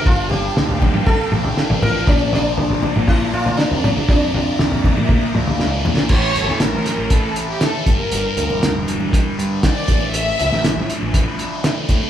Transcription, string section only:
\new Staff \with { instrumentName = "String section" } { \time 4/4 \tempo 4 = 119 << { f''1 | <d'' bes''>1~ | <d'' bes''>1 | \tuplet 3/2 { cis''4 a'8 } bes'4 \tuplet 3/2 { a'4 g'8 a'4 bes'8~ } |
bes'2 r4 d''4 | e''4. r2 r8 | } \\ { <g'' a''>1~ | <g'' a''>1 | e''1 | r1 |
r1 | r1 | } >> }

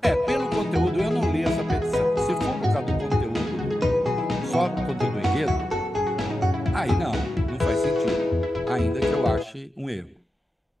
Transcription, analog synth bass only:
\new Staff \with { instrumentName = "Analog synth bass" } { \clef bass \time 4/4 \key e \major \tempo 4 = 127 e,,16 r16 e,,16 r16 e,,16 r16 e,16 r16 e,,16 r16 e,16 r16 b,,16 r16 a,,16 r16 | gis,,16 r16 gis,,16 r16 gis,,16 r16 gis,16 r16 gis,,16 r16 gis,16 r16 dis,16 r16 cis,16 r16 | b,,16 r16 b,,16 r16 b,,16 r16 b,16 r16 b,,16 r16 b,16 r16 fis,16 r16 dis,16 r16 | fis,,16 r16 fis,,16 r16 fis,,16 r16 fis,16 r16 fis,,16 r16 fis,16 r16 cis,16 r16 b,,16 r16 |
e,,16 r16 e,,16 r16 e,,16 r16 e,16 r16 e,,16 r16 e,16 r16 b,,16 r16 a,,16 r16 | }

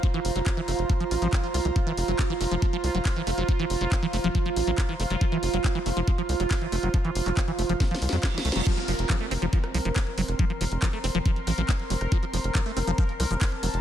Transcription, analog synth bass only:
\new Staff \with { instrumentName = "Analog synth bass" } { \clef bass \time 4/4 \key f \major \tempo 4 = 139 r8 f,,16 f,,16 r8 f,,16 f,,16 r8 a,,16 a,,16 r8 c,16 c,16 | r8 f,,16 f,,16 r8 f,,16 f,,16 r8 c,16 f,,16 r8 f,,16 f,,16 | r8 f,,16 f,,16 r8 f,,16 f,,16 r8 a,,16 a,,16 r8 f,,16 f,,16 | r8 f,,16 f,,16 r8 f,,16 f,,16 r8 c,16 f,,16 r8 f,,16 f,,16 |
r8 f,,16 f,,16 r8 f,,16 f,,16 r8 c,16 f,16 r8 c,16 f,,16 | r8 f,,16 f,,16 r8 f,,16 f,,16 r8 c,16 f,,16 r8 f,,16 f,,16 | r8 f,,16 f,,16 r8 f,,16 f,,16 r8 a,,16 a,,16 r8 f,,16 f,,16 | r8 f,,16 f,,16 r8 f,,16 f,,16 r8 c,16 f,,16 r8 f,,16 f,,16 | }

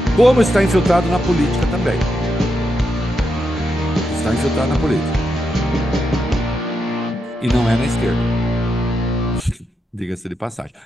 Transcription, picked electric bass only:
\new Staff \with { instrumentName = "Picked electric bass" } { \clef bass \time 4/4 \key bes \major \tempo 4 = 76 bes,,8 bes,,8 bes,,8 bes,,8 bes,,8 bes,,8 bes,,4 | ees,8 ees,8 ees,8 ees,8 ees,8 ees,8 c,4 | bes,,8 r4 bes,,2~ bes,,8 | }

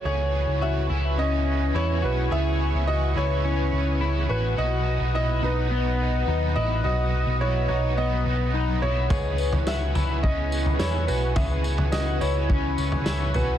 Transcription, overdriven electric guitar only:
\new Staff \with { instrumentName = "Overdriven electric guitar" } { \time 4/4 \key cis \minor \tempo 4 = 106 <cis e b cis' gis'>8 <b cis' gis'>8 <cis e b cis' gis'>8 <b cis' gis'>8 <e b cis' gis'>8 <b cis' gis'>8 <cis e b cis' gis'>8 <b cis' gis'>8 | <cis e b cis' gis'>8 <b cis' gis'>8 <cis e b cis' gis'>8 <b cis' gis'>8 <e b cis' gis'>8 <b cis' gis'>8 <cis e b cis' gis'>8 <b cis' gis'>8 | <b, fis b dis' fis'>8 <b dis' fis'>8 <b, fis b dis' fis'>8 <b dis' fis'>8 <fis b dis' fis'>8 <b dis' fis'>8 <b, fis b dis' fis'>8 <b dis' fis'>8 | <b, fis b dis' fis'>8 <b dis' fis'>8 <b, fis b dis' fis'>8 <b dis' fis'>8 <fis b dis' fis'>8 <b dis' fis'>8 <b, fis b dis' fis'>8 <b dis' fis'>8 |
<cis e b cis' gis'>8 <b cis' gis'>8 <cis e b cis' gis'>8 <b cis' gis'>8 <e b cis' gis'>8 <b cis' gis'>8 <cis e b cis' gis'>8 <b cis' gis'>8 | <cis e b cis' gis'>8 <b cis' gis'>8 <cis e b cis' gis'>8 <b cis' gis'>8 <e b cis' gis'>8 <b cis' gis'>8 <cis e b cis' gis'>8 <b cis' gis'>8 | }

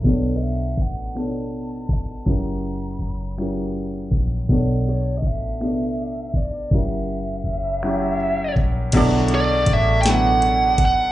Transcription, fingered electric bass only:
\new Staff \with { instrumentName = "Fingered electric bass" } { \clef bass \time 6/8 \key b \minor \tempo 4. = 54 b,,4 a,,2 | fis,,4 fis,,4. ais,,8 | b,,4 a,,2 | fis,,4 fis,,4. ais,,8 |
b,,4 a,,2 | }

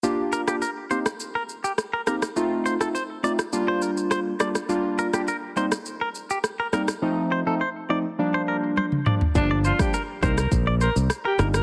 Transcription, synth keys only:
\new Staff \with { instrumentName = "Synth keys" } { \time 4/4 \key g \minor \tempo 4 = 103 <bes d' f' g'>8. <bes d' f' g'>16 r8 <bes c' ees' g'>16 r4. r16 <bes c' ees' g'>16 r16 | <a c' ees' f'>8. <a c' ees' f'>16 r8 <a c' ees' f'>16 r16 <g bes d' f'>4. <g bes d' f'>16 r16 | <g bes d' f'>8. <g bes d' f'>16 r8 <g bes c' ees'>16 r4. r16 <g bes c' ees'>16 r16 | <f a c' ees'>8. <f a c' ees'>16 r8 <f a c' ees'>16 r16 <f g bes d'>4. <f g bes d'>16 r16 |
<f g bes d'>8. <f g bes d'>16 r8 <g bes c' ees'>16 r4. r16 <g bes c' ees'>16 r16 | }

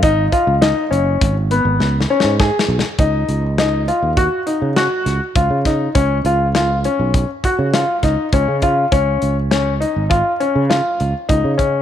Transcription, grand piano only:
\new Staff \with { instrumentName = "Grand piano" } { \time 5/4 \key des \mixolydian \tempo 4 = 101 ees'8 f'8 ees'8 des'4 ces'4 des'8 aes'4 | ees'4 ees'8 f'8 ges'8 ees'8 ges'4 f'8 ees'8 | des'8 f'8 f'8 des'4 ges'8 f'8 ees'8 des'8 f'8 | des'4 des'8 ees'8 f'8 des'8 f'4 ees'8 des'8 | }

